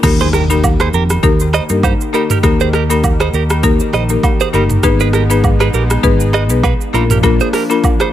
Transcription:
0.03 D#2 D#3 A#3 D#4 G4 A#4, kick, cross-stick, crash, impact, high agogo, shaker
0.20 G#4 C5, shaker
0.33 G4 A#4, cross-stick, shaker
0.50 A#3 D#4 G4 A#4, high agogo, shaker
0.64 kick, low woodblock, shaker
0.80 G#4 C5, cross-stick, high agogo, shaker
0.93 F2 G4 A#4, shaker
1.10 cross-stick, high agogo, shaker
1.23 D#2 A#3 D#4 G4 A#4, kick, shaker
1.40 shaker
1.53 C5 D#5, cross-stick, high agogo, shaker
1.69 G2 A#3 D#4 G4 A#4, shaker
1.83 G4 C5, kick, high agogo, low woodblock, shaker
2.01 shaker
2.13 A#3 D#4 G4 A#4, high agogo, shaker
2.30 G4 A#4, mid tom, shaker
2.43 D#2 A#3 D#4 G4 A#4, kick, cross-stick, high agogo, shaker
2.60 G#4 C5, shaker
2.73 G4 A#4, cross-stick, shaker
2.90 A#3 D#4 G4 A#4, high agogo, shaker
3.04 kick, low woodblock, shaker
3.20 G#4 C5, cross-stick, high agogo, shaker
3.33 D#2 G4 A#4, shaker
3.50 cross-stick, high agogo, shaker
3.63 A#3 D#4 G4 A#4, kick, shaker
3.80 shaker
3.93 A#1 C5 D#5, cross-stick, high agogo, shaker
4.09 A#3 D#4 G4 A#4, shaker
4.23 kick, high agogo, low woodblock, shaker
4.40 G#4 C5, shaker
4.53 G1 A#3 D#4 G4 A#4, high agogo, shaker
4.70 mid tom, shaker
4.83 G#1 G#3 B3 D#4 G#4 B4, kick, cross-stick, high agogo, shaker
5.00 G#4 B4, shaker
5.13 G4 A#4, cross-stick, shaker
5.30 B3 D#4 G#4 B4, high agogo, shaker
5.44 kick, low woodblock, shaker
5.60 G#4 B4, cross-stick, high agogo, shaker
5.73 A#1 G4 A#4, shaker
5.90 cross-stick, high agogo, shaker
6.03 G#1 B3 D#4 G#4 B4, kick, shaker
6.20 shaker
6.33 B4 D#5, cross-stick, high agogo, shaker
6.50 B1 B3 D#4 G#4 B4, shaker
6.63 G#4 B4, kick, high agogo, low woodblock, shaker
6.81 shaker
6.93 A#1 F3 A#3 D4 F4 A#4, high agogo, shaker
7.10 G4 A#4, mid tom, shaker
7.23 A#3 D4 F4 A#4, kick, cross-stick, high agogo, shaker
7.40 G#4 C5, shaker
7.53 G4 A#4, cross-stick, open hi-hat, shaker
7.70 A#3 D4 F4 A#4, high agogo, shaker
7.84 kick, low woodblock, shaker
8.00 G#4 C5, cross-stick, high agogo, shaker

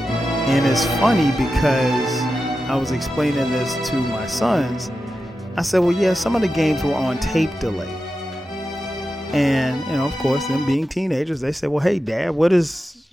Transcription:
0.07 A#1 A#2 E3 C#4 E4 E5
0.51 G4 G5
1.39 B1 B2 D#3 C4 A4 A5
2.33 F#4 F#5
2.83 E1 E2 G3 B3 E4 E5
4.36 B2
4.85 A2
5.35 G2
5.82 E2 E3 E4 B4 E5
6.26 G3 G4 E5 G5
7.16 F#2 A3 A4 F#5 A5
7.38 G3 G4 E5 G5
7.60 F#3 F#4 D#5 F#5
8.46 E2 G3 G4 E5 G5
9.31 A3 A4 F#5 A5
9.72 G1 B3 B4 G5 B5

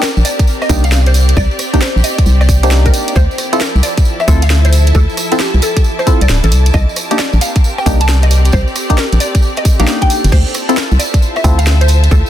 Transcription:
Already playing: C4 G4 A#4 D5 A5
0.03 A#4, snare, tambourine
0.17 A#1, tambourine
0.25 D5, open hi-hat, tambourine
0.39 kick, closed hi-hat, tambourine
0.47 tambourine
0.62 D#5, cross-stick, tambourine
0.69 C2 A#3 D4 D#4 G4, kick, open hi-hat, tambourine
0.84 F5, closed hi-hat, tambourine
0.92 snare, tambourine
1.06 C5, closed hi-hat, tambourine
1.14 open hi-hat, tambourine
1.28 closed hi-hat, tambourine
1.37 C2 C5 D5, kick, tambourine
1.51 tambourine
1.59 cross-stick, open hi-hat, tambourine
1.73 A#3 D4 D#4 G4, kick, closed hi-hat, tambourine
1.82 C5, snare, tambourine
1.96 A#1, tambourine
2.04 D#5, open hi-hat, tambourine
2.18 kick, closed hi-hat, tambourine
2.26 C2, tambourine
2.41 D5, cross-stick, tambourine
2.49 kick, cross-stick, open hi-hat, tambourine
2.63 A#3 D4 D#4 G4 C5, closed hi-hat, tambourine
2.71 snare, tambourine
2.86 A#4, kick, closed hi-hat, tambourine
2.94 open hi-hat, tambourine
3.08 closed hi-hat, tambourine
3.15 D2 F3 E4 A4 C5, kick, tambourine
3.31 tambourine
3.38 cross-stick, open hi-hat, tambourine
3.53 C4 E4 F4 A4, closed hi-hat, tambourine
3.61 A#4, snare, tambourine
3.75 C2 A5, tambourine
3.83 D5, open hi-hat, tambourine
3.98 kick, closed hi-hat, tambourine
4.05 tambourine
4.20 E5, cross-stick, tambourine
4.28 D2 C4 E4 F4 A4, kick, open hi-hat, tambourine
4.42 E5 F5, closed hi-hat, tambourine
4.50 snare, tambourine
4.65 C5, closed hi-hat, tambourine
4.73 open hi-hat, tambourine
4.87 closed hi-hat, tambourine
4.95 D2 A4 D6, kick, tambourine
5.10 tambourine
5.17 cross-stick, open hi-hat, tambourine
5.32 C4 E4 F4 A4, closed hi-hat, tambourine
5.40 G4, snare, tambourine
5.54 C2, tambourine
5.62 A4, open hi-hat, tambourine
5.77 kick, closed hi-hat, tambourine
5.84 tambourine
5.99 C5, cross-stick, tambourine
6.07 C4 E4 F4 A4, kick, open hi-hat, tambourine
6.21 C2 D5, closed hi-hat, tambourine
6.29 D1, snare, tambourine
6.43 A1 A4, closed hi-hat, tambourine
6.52 C2, open hi-hat, tambourine
6.66 closed hi-hat, tambourine
6.74 C2 C4 G4 A#4 D#5, kick, tambourine
6.89 tambourine
6.96 cross-stick, open hi-hat, tambourine
7.11 A#3 D4 D#4 G4, closed hi-hat, tambourine
7.18 D5, snare, tambourine
7.33 A#1, tambourine
7.41 G4 F5, open hi-hat, tambourine
7.56 kick, closed hi-hat, tambourine
7.64 tambourine
7.78 G5, cross-stick, tambourine
7.86 C2 A#3 D4 D#4 G4, kick, open hi-hat, tambourine
7.95 D5
8.00 A5, closed hi-hat, tambourine
8.09 snare, tambourine
8.22 D#5, closed hi-hat, tambourine
8.31 open hi-hat, tambourine
8.45 closed hi-hat, tambourine
8.52 C2 A4 C5, kick, tambourine
8.68 tambourine
8.76 cross-stick, open hi-hat, tambourine
8.90 A#3 D4 D#4 G4, kick, closed hi-hat, tambourine
8.98 A#4, snare, tambourine
9.12 A#1, closed hi-hat, tambourine
9.20 D5, open hi-hat, tambourine
9.35 kick, closed hi-hat, tambourine
9.42 tambourine
9.56 D#5, cross-stick, closed hi-hat, tambourine
9.65 kick, cross-stick, open hi-hat, tambourine
9.79 A#1 A#3 D4 D#4 G4 F5, closed hi-hat, tambourine
9.87 snare, tambourine
10.02 G5, kick, closed hi-hat, tambourine
10.10 open hi-hat, tambourine
10.24 G1, closed hi-hat, tambourine
10.32 D2 E4 F4 C5, kick, tambourine, crash
10.47 A5, tambourine
10.54 cross-stick, open hi-hat, tambourine
10.69 C4 E4 F4 A4, closed hi-hat, tambourine
10.74 A#4 E5, snare, tambourine
10.91 C2, tambourine
10.99 D5, open hi-hat, tambourine
11.14 kick, closed hi-hat, tambourine
11.22 tambourine
11.36 E5, cross-stick, tambourine
11.44 D2 C4 E4 F4 A4, kick, open hi-hat, tambourine
11.58 F5, closed hi-hat, tambourine
11.67 snare, tambourine
11.81 C5, closed hi-hat, tambourine
11.88 open hi-hat, tambourine
12.04 closed hi-hat, tambourine
12.11 D2 A4, kick, tambourine

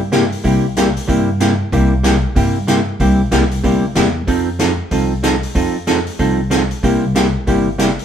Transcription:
Already playing: G2
0.12 C3 G3 A#3 E4 G4, snare, closed hi-hat
0.32 open hi-hat
0.44 C2 C3 G3 A#3 E4 G4, kick, open hi-hat
0.77 C3 G3 A#3 E4 G4, snare, closed hi-hat
0.97 open hi-hat
1.08 G2 C3 G3 A#3 E4 G4, kick, open hi-hat
1.40 C3 G3 A#3 E4 G4, snare, closed hi-hat
1.72 C2 C3 G3 A#3 E4 G4, kick, open hi-hat
2.03 C3 G3 A#3 E4 G4, snare, closed hi-hat
2.36 G2 C3 G3 A#3 E4 G4, kick, open hi-hat
2.67 C3 G3 A#3 E4 G4, snare, closed hi-hat
3.00 C2 C3 G3 A#3 E4 G4, kick, open hi-hat
3.31 C2 C3 G3 A#3 E4 G4, snare, closed hi-hat
3.51 open hi-hat
3.63 D2 C3 G3 A#3 E4 G4, kick, open hi-hat
3.95 E2 C3 G3 A#3 E4 G4, snare, closed hi-hat
4.27 F2 F3 C4 D#4 A4, kick, open hi-hat
4.59 F3 C4 D#4 A4, snare, closed hi-hat
4.91 C2 F3 C4 D#4 A4, kick, open hi-hat
5.23 F3 C4 D#4 A4, snare, closed hi-hat
5.43 open hi-hat
5.55 F2 F3 C4 D#4 A4, kick, open hi-hat
5.87 F3 C4 D#4 A4, snare, closed hi-hat
6.07 open hi-hat
6.19 C2 F3 C4 D#4 A4, kick, open hi-hat
6.50 F3 C4 D#4 A4, snare, closed hi-hat
6.71 open hi-hat
6.83 C2 C3 G3 A#3 E4 G4, kick, open hi-hat
7.15 C3 G3 A#3 E4 G4, snare, closed hi-hat
7.47 G1 C3 G3 A#3 E4 G4, kick, open hi-hat
7.78 C3 G3 A#3 E4 G4, snare, closed hi-hat
7.99 open hi-hat

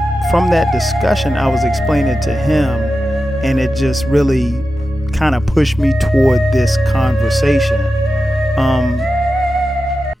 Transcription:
Already playing: C#2 G#2 G#5
0.24 F5
0.40 G#5
0.56 G#5
0.68 F5
0.80 D#5
0.92 F5
1.04 D#5
1.16 C#5
1.29 D#5
1.41 F5
1.77 D#5
2.24 C#5
5.80 D#5
6.65 C#5
8.06 D#5
8.97 F5
10.05 D#5

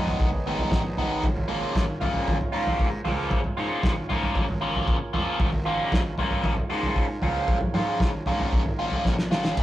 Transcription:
Already playing: F2 D#3 G#3 B3 D#4 G#4 B4 C#5
0.07 floor tom
0.20 G#1, kick, floor tom
0.33 floor tom
0.47 D#3 G#3 B3 D#4
0.59 floor tom
0.71 A#1, kick, snare, mid tom
0.97 G#1 D#3 G#3 B3 D#4, floor tom
1.23 G#1 A#3 C#4 F4 A#4, kick, floor tom
1.37 floor tom
1.48 C#3 F3 A#3 F4
1.75 G#1, kick, snare, floor tom
2.01 C#3 F3 A#3 F4, floor tom
2.14 floor tom
2.27 G#1, kick, floor tom
2.41 floor tom
2.53 G#2 C#3 F3 A#3 F4
2.67 floor tom
2.79 G#2, kick
3.05 C#2 C#3 F3 A#3 F4, floor tom
3.30 kick, floor tom
3.44 floor tom
3.57 G#2 C#3 F3 A#3 F4
3.83 G#1, kick, snare, floor tom
4.09 G#2 C#3 F3 A#3 F4, floor tom
4.23 floor tom
4.35 G#1, kick, floor tom
4.49 floor tom
4.61 C#3 F3 A#3 F4
4.75 floor tom
4.88 kick
5.13 F2 C#3 F3 A#3 F4, floor tom
5.40 G#1, kick, floor tom
5.53 floor tom
5.66 C#3 F3 A#3 F4
5.92 G#1, kick, snare, floor tom
6.18 C#3 F3 A#3 F4, floor tom
6.31 floor tom
6.43 G#1, kick, floor tom
6.57 floor tom
6.70 G#2 C#3 F3 A#3 F4
6.83 floor tom
6.96 G#2, kick
7.22 C#2 C#3 F3 A#3 F4, floor tom
7.48 kick, floor tom
7.61 floor tom, mid tom
7.74 G#2 C#3 F3 A#3 F4, mid tom
8.00 G#1, kick, snare, floor tom
8.26 G#2 C#3 F3 A#3 F4, floor tom
8.40 floor tom
8.52 G#1, kick, floor tom
8.66 floor tom
8.79 C#3 F3 A#3 F4
8.91 floor tom
9.05 A#1, kick, snare
9.19 snare
9.31 G#1 C#3 F3 A#3 F4, snare
9.45 snare
9.55 G#1 G#2 B3 D#4 G#4 B4 D#5, kick, floor tom, crash

